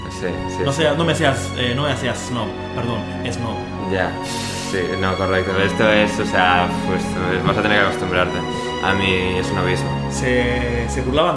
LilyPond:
<<
  \new Staff \with { instrumentName = "Violin section" } { \time 4/4 \key fis \major \tempo 4 = 65 ais''4 cis'''4 b''8 a''4 gis''8 | ais''4 cis'''4 b''8 ais''4 gis''8 | fis''4 b''4 ais''4 gis''4 | }
  \new Staff \with { instrumentName = "Violin section" } { \time 4/4 \key fis \major <fis' cis''>4 <fis' cis''>4 <fis' dis''>2 | <fis' cis''>4 <fis' cis''>4 <gis' cis''>2 | <fis' b'>4 <fis' b'>4 <eis' gis'>4 <eis' gis'>4 | }
  \new Staff \with { instrumentName = "Harp" } { \time 4/4 \key fis \major <fis, ais cis' fis'>2 <fis, c' dis' fis'>2 | <fis, ais cis' fis'>2 <eis, gis cis' gis'>2 | <dis b dis' fis'>2 <cis b eis' cis''>2 | }
  \new Staff \with { instrumentName = "Viola section" } { \time 4/4 \key fis \major <fis cis'>4 <fis cis'>4 <fis c'>2 | <ais cis'>4 <ais cis'>4 <gis cis'>2 | <b fis'>4 <b fis'>4 <b cis'>4 <b cis'>4 | }
  \new Staff \with { instrumentName = "Cello section" } { \clef bass \time 4/4 \key fis \major fis,1~ | fis,2 eis,2 | dis,2 cis,2 | }
  \new Staff \with { instrumentName = "Double bass section" } { \clef bass \time 4/4 \key fis \major fis,,1~ | fis,,2 eis,,2 | dis,2 cis,2 | }
>>